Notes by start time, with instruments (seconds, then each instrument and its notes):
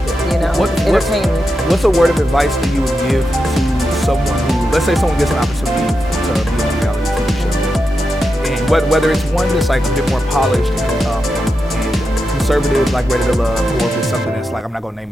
Already playing: felt piano C3 G3 C4 E4 C5
0.07 detuned saw bass C2, supersaw synth E4 G4 D5, analog synth lead D5, open hi-hat, shaker
0.19 felt piano C3 G3 C4 E4 C5, closed hi-hat, shaker
0.31 marimba E5, kick, closed hi-hat, shaker
0.42 closed hi-hat
0.53 felt piano C3 G3 C4 E4 D5, open hi-hat, shaker
0.66 closed hi-hat, shaker
0.77 detuned saw bass C2, supersaw synth E4 G4 C5, analog synth lead C5, marimba E5, kick, snare, closed hi-hat, shaker
0.88 felt piano C3 G3 C4 E4 C5, closed hi-hat, shaker
1.00 cross-stick, open hi-hat, shaker
1.12 closed hi-hat, shaker
1.23 detuned saw bass C2, felt piano C3 G3 C4 E4 C5, supersaw synth E4 G4 D5, marimba D5, analog synth lead D5, kick, closed hi-hat, shaker
1.35 closed hi-hat
1.47 open hi-hat, shaker
1.58 detuned saw bass C2, felt piano C3 G3 C4 E4 C5, supersaw synth E4 G4 D5, analog synth lead D5, cross-stick, closed hi-hat, shaker
1.70 kick, snare, closed hi-hat, shaker
1.82 closed hi-hat, shaker
1.93 detuned saw bass C2, supersaw synth E4 G4 C5, analog synth lead C5, marimba C5, open hi-hat, shaker
2.05 felt piano C3 G3 C4 E4 C5, closed hi-hat, shaker
2.17 kick, closed hi-hat, shaker
2.28 open hi-hat
2.39 felt piano C3 G3 C4 E4 D5, open hi-hat, shaker
2.52 closed hi-hat, shaker
2.63 kick, snare, closed hi-hat, shaker
2.74 felt piano C3 G3 C4 E4 C5, closed hi-hat, shaker
2.87 marimba C5, open hi-hat, shaker
2.98 detuned saw bass C2, supersaw synth E4 G4 C5, analog synth lead C5, closed hi-hat, shaker
3.09 detuned saw bass D2, felt piano F3 C4 D4 A4, supersaw synth A3 C4 D4 F4 C5, analog synth lead C5, marimba C5, kick, closed hi-hat, shaker
3.21 closed hi-hat
3.33 marimba G5, open hi-hat, shaker
3.44 detuned saw bass D2, felt piano F3 C4 D4 A4, supersaw synth A3 C4 D4 F4 C5, analog synth lead C5, cross-stick, closed hi-hat, shaker
3.56 kick, snare, closed hi-hat, shaker
3.68 closed hi-hat, shaker
3.79 detuned saw bass D2, supersaw synth A3 C4 D4 F4 D5, analog synth lead D5, open hi-hat, shaker
3.91 felt piano F3 C4 D4 A4, closed hi-hat, shaker
4.03 marimba F5, kick, closed hi-hat, shaker
4.14 closed hi-hat
4.25 felt piano F3 C4 D4 B4, open hi-hat, shaker
4.38 closed hi-hat, shaker
4.49 detuned saw bass D2, supersaw synth A3 C4 D4 F4 C5, analog synth lead C5, marimba A5, kick, snare, closed hi-hat, shaker
4.60 felt piano F3 C4 D4 A4, closed hi-hat, shaker
4.73 cross-stick, open hi-hat, shaker
4.84 closed hi-hat, shaker
4.95 detuned saw bass D2, felt piano F3 C4 D4 A4, supersaw synth A3 C4 D4 F4 D5, analog synth lead D5, marimba G5, kick, closed hi-hat, shaker
5.07 closed hi-hat, shaker
5.19 open hi-hat, shaker
5.30 detuned saw bass D2, felt piano F3 C4 D4 A4, supersaw synth A3 C4 D4 F4 D5, analog synth lead D5, cross-stick, closed hi-hat, shaker
5.42 kick, snare, closed hi-hat, shaker
5.54 closed hi-hat, shaker
5.66 detuned saw bass D2, supersaw synth A3 C4 D4 F4 C5, analog synth lead C5, marimba F5, open hi-hat, shaker
5.77 felt piano F3 C4 D4 A4, closed hi-hat, shaker
5.89 kick, closed hi-hat, shaker
6.00 open hi-hat
6.12 detuned saw bass D2, felt piano F3 C4 D4 A4, supersaw synth A3 C4 D4 F4 D5, analog synth lead D5, open hi-hat, shaker
6.24 closed hi-hat, shaker
6.35 kick, snare, closed hi-hat, shaker
6.46 detuned saw bass D2, felt piano F3 C4 D4 A4, supersaw synth A3 C4 D4 F4 B4, analog synth lead B4, cross-stick, closed hi-hat, shaker
6.59 detuned saw bass D2, supersaw synth A3 C4 D4 F4 D5, analog synth lead D5, marimba D5, open hi-hat, shaker
6.70 closed hi-hat, shaker
6.81 detuned saw bass G1, felt piano G2 G3 B3 D4 B4, supersaw synth D4 G4 B4, analog synth lead B4, marimba D5, kick, closed hi-hat, shaker
6.93 closed hi-hat
7.05 marimba G5, open hi-hat, shaker
7.16 detuned saw bass G1, felt piano G2 G3 B3 D4 B4, supersaw synth D4 G4 B4, analog synth lead B4, cross-stick, closed hi-hat, shaker
7.28 kick, snare, closed hi-hat, shaker
7.40 closed hi-hat, shaker
7.52 detuned saw bass G1, supersaw synth D4 G4 D5, analog synth lead D5, open hi-hat, shaker
7.63 felt piano G2 G3 B3 D4 B4, closed hi-hat, shaker
7.75 marimba E5, kick, closed hi-hat, shaker
7.87 closed hi-hat
7.98 felt piano G2 G3 B3 D4 D5, open hi-hat, shaker
8.10 closed hi-hat, shaker
8.21 detuned saw bass G1, supersaw synth D4 G4 B4, analog synth lead B4, marimba E5, kick, snare, closed hi-hat, shaker
8.32 felt piano G2 G3 B3 D4 B4, closed hi-hat, shaker
8.45 cross-stick, open hi-hat, shaker
8.56 closed hi-hat, shaker
8.67 detuned saw bass G1, felt piano G2 G3 B3 D4 B4, supersaw synth D4 G4 D5, marimba D5, analog synth lead D5, kick, closed hi-hat, shaker
8.80 closed hi-hat
8.91 open hi-hat, shaker
9.02 detuned saw bass G1, felt piano G2 G3 B3 D4 B4, supersaw synth D4 G4 D5, analog synth lead D5, cross-stick, closed hi-hat, shaker
9.14 kick, snare, closed hi-hat, shaker
9.26 closed hi-hat, shaker
9.38 detuned saw bass G1, supersaw synth D4 G4 B4, marimba B4, analog synth lead B4, open hi-hat, shaker
9.49 felt piano G2 G3 B3 D4 B4, closed hi-hat, shaker
9.61 kick, closed hi-hat, shaker
9.73 open hi-hat
9.84 felt piano G2 G3 B3 D4 D5, open hi-hat, shaker
9.96 closed hi-hat, shaker
10.07 kick, snare, closed hi-hat, shaker
10.19 felt piano G2 G3 B3 D4 B4, closed hi-hat, shaker
10.31 marimba A4, open hi-hat, shaker
10.42 detuned saw bass G2, supersaw synth D4 G4 B4, analog synth lead B4, closed hi-hat, shaker
10.53 detuned saw bass A1, felt piano A2 A3 C4 E4 C5, supersaw synth E4 A4 C5, marimba A4, analog synth lead C5, kick, closed hi-hat, shaker
10.66 closed hi-hat
10.77 marimba E5, open hi-hat, shaker
10.88 detuned saw bass A1, felt piano A2 A3 C4 E4 C5, supersaw synth E4 A4 C5, analog synth lead C5, marimba D5, cross-stick, closed hi-hat, shaker
11.00 kick, snare, closed hi-hat, shaker
11.12 closed hi-hat, shaker
11.24 detuned saw bass A1, supersaw synth E4 A4 D5, marimba C5, analog synth lead D5, open hi-hat, shaker
11.35 felt piano A2 A3 C4 E4 C5, closed hi-hat, shaker
11.47 kick, closed hi-hat, shaker
11.59 closed hi-hat
11.70 felt piano A2 A3 C4 E4 D5, open hi-hat, shaker
11.82 closed hi-hat, shaker
11.93 detuned saw bass A1, supersaw synth E4 A4 C5, analog synth lead C5, kick, snare, closed hi-hat, shaker
12.04 felt piano A2 A3 C4 E4 C5, closed hi-hat, shaker
12.17 cross-stick, open hi-hat, shaker
12.28 closed hi-hat, shaker
12.39 detuned saw bass A1, felt piano A2 A3 C4 E4 C5, supersaw synth E4 A4 D5, analog synth lead D5, kick, closed hi-hat, shaker
12.52 closed hi-hat, shaker
12.63 open hi-hat, shaker
12.74 detuned saw bass A1, felt piano A2 A3 C4 E4 C5, supersaw synth E4 A4 D5, analog synth lead D5, cross-stick, closed hi-hat, shaker
12.87 kick, snare, closed hi-hat, shaker
12.98 closed hi-hat, shaker
13.10 detuned saw bass A1, supersaw synth E4 A4 C5, analog synth lead C5, open hi-hat, shaker
13.21 felt piano A2 A3 C4 E4 C5, closed hi-hat, shaker
13.33 kick, closed hi-hat, high tom, shaker
13.45 open hi-hat, high tom, shaker
13.56 felt piano A2 A3 C4 E4 C5, marimba C5, open hi-hat, shaker
13.68 closed hi-hat, mid tom, shaker
13.80 marimba D5, snare, closed hi-hat, mid tom, shaker
13.91 felt piano A2 A3 C4 E4 C5, closed hi-hat, shaker
14.03 mid tom, open hi-hat, shaker
14.14 supersaw synth E4 A4 C5, analog synth lead C5, closed hi-hat, mid tom, shaker
14.26 felt piano C3 G3 C4 E4 C5, supersaw synth E4 G4 C5, marimba E5, sub drop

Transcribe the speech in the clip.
Yeah. You know, what, it's entertainment. What's, what's, a word of advice that you would give to someone who, let's say, someone gets an opportunity for, to be on a reality TV show? Mm-hmm and whether, whether it's one that's like a bit more polished and, um, and, and conservative, like Ready to Love, or if it's something that's like, I'm not gonna name